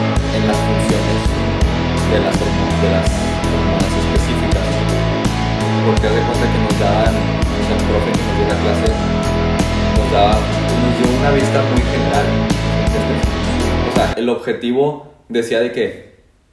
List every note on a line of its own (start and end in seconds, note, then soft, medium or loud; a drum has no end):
0.00 0.89 E3 medium
0.00 0.53 A3 medium
0.00 0.55 A3 medium
0.00 1.59 A3 medium
0.00 0.52 C#4 medium
0.00 0.54 C#4 medium
0.00 0.52 E4 medium
0.00 0.53 E4 medium
0.00 13.19 E4 medium
0.00 0.18 G#4 medium
0.00 0.17 C#5 loud
0.00 1.58 G#5 medium
0.00 1.59 C#6 medium
0.16 0.45 A1 medium
0.16 1.98 G#4 medium
0.16 1.22 C#5 medium
0.16 kick loud
0.16 crash medium
0.53 0.81 A1 medium
0.53 0.90 A3 medium
0.53 0.91 C#4 medium
0.53 0.92 E4 medium
0.53 tambourine medium
0.53 crash medium
0.89 1.18 A1 medium
0.89 1.63 E3 medium
0.89 1.28 A3 medium
0.89 1.26 C#4 medium
0.89 1.26 E4 medium
0.89 1.26 C#5 medium
0.89 snare loud
0.89 tambourine medium
0.89 crash medium
1.08 snare soft
1.25 1.54 F#1 medium
1.25 1.61 A3 medium
1.25 1.61 C#4 medium
1.25 1.64 E4 medium
1.25 1.62 B4 medium
1.25 kick medium
1.25 tambourine medium
1.25 crash medium
1.61 2.19 E1 loud
1.61 2.35 E2 loud
1.61 2.35 B2 loud
1.61 2.00 E3 loud
1.61 1.99 G#3 loud
1.61 1.98 B3 loud
1.61 1.98 E4 loud
1.61 4.49 B4 medium
1.61 14.13 G#5 medium
1.61 4.49 D#6 medium
1.61 kick loud
1.61 tambourine medium
1.61 crash medium
1.97 2.33 E3 medium
1.97 2.34 G#3 medium
1.97 2.34 B3 medium
1.97 2.35 E4 medium
1.97 2.35 F#4 medium
1.97 tambourine medium
1.97 crash medium
2.33 2.62 E1 medium
2.33 3.45 E3 medium
2.33 3.44 G#3 medium
2.33 3.42 B3 medium
2.33 3.42 E4 medium
2.33 3.08 G#4 medium
2.33 2.71 G#5 loud
2.33 snare loud
2.33 tambourine medium
2.33 crash medium
2.70 2.99 E2 loud
2.70 3.44 G#3 medium
2.70 3.43 B3 medium
2.70 3.42 E4 medium
2.70 4.48 E5 loud
2.70 crash medium
3.06 3.35 E1 medium
3.06 4.92 G#4 medium
3.06 kick loud
3.06 crash medium
3.42 3.71 E1 medium
3.42 3.79 E3 medium
3.42 3.80 G#3 medium
3.42 3.80 B3 medium
3.42 3.82 E4 medium
3.42 tambourine medium
3.42 crash medium
3.79 4.08 E1 medium
3.79 4.18 E3 medium
3.79 4.18 G#3 medium
3.79 4.16 B3 medium
3.79 4.17 E4 medium
3.79 4.16 C#5 medium
3.79 snare loud
3.79 tambourine medium
3.79 crash medium
3.99 snare soft
4.15 4.45 E1 medium
4.15 4.51 E3 medium
4.15 4.52 G#3 medium
4.15 4.51 B3 medium
4.15 4.53 E4 medium
4.15 4.52 B4 medium
4.15 kick medium
4.15 tambourine medium
4.15 crash medium
4.49 5.09 A1 loud
4.49 5.24 A2 loud
4.49 5.25 E3 loud
4.49 7.39 A3 medium
4.49 4.90 A3 loud
4.49 5.24 E5 medium
4.49 7.39 C#6 medium
4.49 kick loud
4.49 crash medium
4.53 4.89 C#4 loud
4.53 4.88 E4 loud
4.53 tambourine medium
4.70 snare soft
4.89 5.25 A3 medium
4.89 5.26 C#4 medium
4.89 5.27 E4 medium
4.89 5.25 F#4 medium
4.89 tambourine medium
4.89 crash medium
5.22 5.53 A1 loud
5.22 6.69 E3 medium
5.22 6.35 A3 medium
5.22 5.98 G#4 medium
5.22 5.60 F#5 medium
5.22 snare loud
5.22 tambourine medium
5.22 crash medium
5.27 6.34 C#4 medium
5.27 6.33 E4 medium
5.59 5.89 A2 medium
5.59 6.34 A3 medium
5.59 6.33 C#4 medium
5.59 6.33 E4 medium
5.59 5.95 G#5 loud
5.59 tambourine soft
5.59 crash medium
5.96 6.26 A1 medium
5.96 7.82 G#4 medium
5.96 7.01 G#5 medium
5.96 kick loud
5.96 crash medium
6.34 6.62 A1 medium
6.34 6.69 A3 medium
6.34 6.70 C#4 medium
6.34 6.71 E4 medium
6.34 tambourine medium
6.34 crash medium
6.69 6.99 A1 medium
6.69 7.43 E3 medium
6.69 7.07 A3 medium
6.69 7.06 C#4 medium
6.69 7.05 E4 medium
6.69 7.06 C#5 medium
6.69 snare loud
6.69 tambourine loud
6.69 crash medium
7.06 7.35 A1 medium
7.06 7.41 A3 medium
7.06 7.41 C#4 medium
7.06 7.44 E4 medium
7.06 7.43 B4 medium
7.06 kick medium
7.06 tambourine medium
7.06 crash medium
7.41 8.00 E1 loud
7.41 8.15 E2 loud
7.41 8.15 B2 loud
7.41 7.80 E3 loud
7.41 7.79 G#3 loud
7.41 7.78 B3 loud
7.41 7.78 E4 medium
7.41 10.30 B4 medium
7.41 10.30 D#6 medium
7.41 kick loud
7.41 tambourine medium
7.41 crash medium
7.61 snare soft
7.78 8.15 E3 medium
7.78 8.15 G#3 medium
7.78 8.15 B3 medium
7.78 8.17 E4 medium
7.78 8.15 F#4 medium
7.78 tambourine medium
7.78 crash medium
8.14 8.44 E1 loud
8.14 9.26 E3 medium
8.14 9.25 G#3 medium
8.14 9.23 B3 medium
8.14 9.23 E4 medium
8.14 8.88 G#4 medium
8.14 8.54 G#5 loud
8.14 snare loud
8.14 tambourine loud
8.14 crash medium
8.50 8.80 E2 loud
8.50 9.24 G#3 medium
8.50 9.23 B3 medium
8.50 9.22 E4 medium
8.50 10.32 E5 loud
8.50 crash medium
8.86 9.16 E1 medium
8.86 10.73 G#4 medium
8.86 kick loud
8.86 crash medium
9.23 9.53 E1 medium
9.23 9.59 E3 medium
9.23 9.60 G#3 medium
9.23 9.61 B3 medium
9.23 9.62 E4 medium
9.23 tambourine medium
9.23 crash medium
9.59 9.89 E1 medium
9.59 9.99 E3 medium
9.59 9.98 G#3 medium
9.59 9.97 B3 medium
9.59 9.96 E4 medium
9.59 9.96 C#5 medium
9.59 snare loud
9.59 tambourine loud
9.59 crash medium
9.96 10.25 E1 medium
9.96 10.33 E3 medium
9.96 10.34 G#3 medium
9.96 10.31 B3 medium
9.96 10.35 E4 medium
9.96 10.33 B4 medium
9.96 kick medium
9.96 tambourine medium
9.96 crash medium
10.32 10.90 A1 loud
10.32 11.06 A2 medium
10.32 11.06 E3 loud
10.32 13.20 A3 medium
10.32 10.71 A3 loud
10.32 10.69 C#4 loud
10.32 10.70 E4 loud
10.32 11.07 E5 loud
10.32 13.20 C#6 medium
10.32 kick loud
10.32 tambourine medium
10.32 crash medium
10.51 snare soft
10.68 11.06 A3 medium
10.68 11.07 C#4 medium
10.68 11.08 E4 medium
10.68 11.06 F#4 medium
10.68 tambourine medium
10.68 crash medium
11.04 11.34 A1 medium
11.04 12.51 E3 medium
11.04 12.16 A3 medium
11.04 11.78 G#4 medium
11.04 11.45 D#5 medium
11.04 snare loud
11.04 tambourine loud
11.04 crash medium
11.08 12.15 C#4 medium
11.08 12.14 E4 medium
11.40 11.71 A2 loud
11.40 12.14 A3 medium
11.40 12.13 C#4 medium
11.40 12.13 E4 medium
11.40 11.77 C#5 medium
11.40 crash medium
11.76 12.07 A1 medium
11.76 13.63 G#4 medium
11.76 12.83 C#5 medium
11.76 kick loud
11.76 crash medium
12.13 12.43 A1 loud
12.13 12.51 A3 medium
12.13 12.51 C#4 medium
12.13 12.53 E4 medium
12.13 tambourine medium
12.13 crash medium
12.50 12.79 A1 medium
12.50 13.24 E3 medium
12.50 12.88 A3 medium
12.50 12.87 C#4 medium
12.50 12.87 E4 medium
12.50 12.86 C#5 medium
12.50 snare loud
12.50 tambourine loud
12.50 crash medium
12.87 13.16 D#2 medium
12.87 13.22 A3 medium
12.87 13.22 C#4 medium
12.87 13.24 E4 medium
12.87 13.23 B4 medium
12.87 kick medium
12.87 tambourine medium
12.87 crash medium
13.23 13.80 E1 loud
13.23 14.13 E2 loud
13.23 13.96 B2 loud
13.23 13.62 E3 loud
13.23 13.61 G#3 loud
13.23 13.60 B3 loud
13.23 14.13 E4 medium
13.23 13.60 E4 loud
13.23 14.13 B4 medium
13.23 14.13 D#6 medium
13.23 kick loud
13.23 tambourine medium
13.23 crash medium
13.43 snare soft
13.60 13.96 E3 medium
13.60 13.97 G#3 medium
13.60 13.98 B3 medium
13.60 13.98 E4 medium
13.60 13.96 F#4 medium
13.60 tambourine medium
13.60 crash medium
13.95 14.13 E1 loud
13.95 14.13 E3 medium
13.95 14.13 G#3 medium
13.95 14.13 B3 medium
13.95 14.13 E4 medium
13.95 14.13 G#4 medium
13.95 14.13 G#5 loud
13.95 snare loud
13.95 tambourine loud
13.95 crash medium